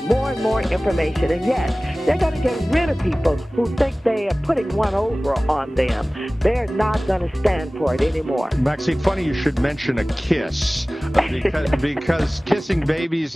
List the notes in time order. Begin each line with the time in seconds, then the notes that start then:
Already playing: C3 A3 G4 G5
0.10 A2, muted clean electric guitar stroke, kick, closed hi-hat, cowbell
0.25 muted clean electric guitar stroke, closed hi-hat
0.37 E4 G4 D5, open hi-hat, cowbell
0.50 A1 E4 G4 C5, closed hi-hat
0.63 C2, muted clean electric guitar stroke, kick, snare, cowbell
0.76 E4 G4 C5, closed hi-hat
0.89 C2 E4 G4 C5, open hi-hat, cowbell
1.03 muted clean electric guitar stroke, closed hi-hat
1.15 D2 F#3 E4 F#4 C5 F#5, kick, closed hi-hat, cowbell
1.28 muted clean electric guitar stroke, closed hi-hat
1.42 E4 F#4 C5, open hi-hat
1.55 C2 E4 F#4 D5, closed hi-hat
1.68 muted clean electric guitar stroke, kick, snare, cowbell
1.81 D2, muted clean electric guitar stroke, closed hi-hat
1.94 E4 F#4 C5, open hi-hat
2.07 E2, muted clean electric guitar stroke, closed hi-hat
2.19 muted clean electric guitar stroke, kick, closed hi-hat, cowbell
2.34 C2 E4 F#4 C5, closed hi-hat
2.45 E4 F#4 C5 E5, open hi-hat, cowbell
2.60 E2, muted clean electric guitar stroke, closed hi-hat
2.72 E4 F#4 C5, kick, snare, cowbell
2.85 F#2, muted clean electric guitar stroke
2.98 B1, muted clean electric guitar stroke, mid tom, cowbell
3.11 C2 E4 F#4 D5, floor tom
3.25 D2 C4 F#4 A4, kick, closed hi-hat, cowbell
3.38 muted clean electric guitar stroke, closed hi-hat
3.52 C4 F#4 B4
3.65 E2 C4 F#4 B4, closed hi-hat
3.78 D2, muted clean electric guitar stroke, kick, snare, cowbell
3.91 muted clean electric guitar stroke, closed hi-hat
4.04 C4 F#4 A4
4.17 muted clean electric guitar stroke, closed hi-hat
4.30 D3, muted clean electric guitar stroke, kick, closed hi-hat, cowbell
4.44 muted clean electric guitar stroke, closed hi-hat
4.56 C4 F#4 B4, cowbell
4.70 D2 C4 F#4 A4, closed hi-hat
4.83 E2, muted clean electric guitar stroke, kick, snare, cowbell
4.96 C4 F#4 A4, closed hi-hat
5.09 A1 C4 G4 A4
5.23 muted clean electric guitar stroke, closed hi-hat
5.36 A1 C4 G4 A4, kick, closed hi-hat, cowbell
5.49 muted clean electric guitar stroke, closed hi-hat
5.62 C4 G4 A4
5.75 C2 C4 G4 B4, closed hi-hat
5.88 muted clean electric guitar stroke, kick, snare, cowbell
6.02 D2, muted clean electric guitar stroke, closed hi-hat
6.15 C4 G4 A4
6.28 A1, muted clean electric guitar stroke, closed hi-hat
6.41 muted clean electric guitar stroke, kick, closed hi-hat, cowbell
6.54 C2, muted clean electric guitar stroke, closed hi-hat
6.67 C4 G4 A4, cowbell
6.80 D2 C4 G4 B4, closed hi-hat
6.94 C4 G4 A4, kick, snare, cowbell
7.06 C2, muted clean electric guitar stroke, closed hi-hat
7.20 B1, muted clean electric guitar stroke
7.32 C2 C4 G4 B4, closed hi-hat
7.45 D2 C4 F#4 A4, kick, closed hi-hat, cowbell
7.59 muted clean electric guitar stroke, closed hi-hat
7.72 C4 F#4 B4
7.85 E2 C4 F#4 B4, closed hi-hat
7.98 D2, muted clean electric guitar stroke, kick, snare, cowbell
8.12 muted clean electric guitar stroke, closed hi-hat
8.25 C4 F#4 A4
8.38 muted clean electric guitar stroke, closed hi-hat
8.51 D3, muted clean electric guitar stroke, kick, closed hi-hat, cowbell
8.63 muted clean electric guitar stroke, closed hi-hat
8.77 C4 F#4 B4, cowbell
8.90 D2 C4 F#4 A4, closed hi-hat
9.04 E2, muted clean electric guitar stroke, kick, snare, cowbell
9.17 C4 F#4 A4, closed hi-hat
9.29 B1 C4 F#4 A4
9.43 muted clean electric guitar stroke, closed hi-hat
9.56 C2 B3 E4 G4, kick, closed hi-hat, cowbell
9.69 muted clean electric guitar stroke, closed hi-hat
9.83 B3 E4 G4
9.96 B1 B3 E4 A4, closed hi-hat
10.09 muted clean electric guitar stroke, kick, snare, cowbell
10.22 C2, muted clean electric guitar stroke, closed hi-hat
10.35 B3 E4 G4
10.48 D2, muted clean electric guitar stroke, closed hi-hat
10.62 muted clean electric guitar stroke, kick, closed hi-hat, cowbell
10.75 B1, muted clean electric guitar stroke, closed hi-hat
10.88 B3 E4 G4, cowbell
11.01 D2 B3 E4 A4, closed hi-hat
11.14 B3 E4 G4, kick, snare, cowbell
11.27 E2, muted clean electric guitar stroke, closed hi-hat
11.41 B1, muted clean electric guitar stroke, cowbell
11.54 C2 B3 E4 A4, closed hi-hat
11.66 D2 C4 F#4 A4, kick, closed hi-hat, cowbell
11.79 muted clean electric guitar stroke, closed hi-hat
11.93 C4 F#4 B4
12.07 E2 C4 F#4 B4, closed hi-hat
12.19 D2, muted clean electric guitar stroke, kick, snare, cowbell
12.32 muted clean electric guitar stroke, closed hi-hat
12.45 C4 F#4 A4
12.58 muted clean electric guitar stroke, closed hi-hat
12.71 D3, muted clean electric guitar stroke, kick, closed hi-hat, cowbell
12.85 muted clean electric guitar stroke, closed hi-hat
12.97 C4 F#4 B4, cowbell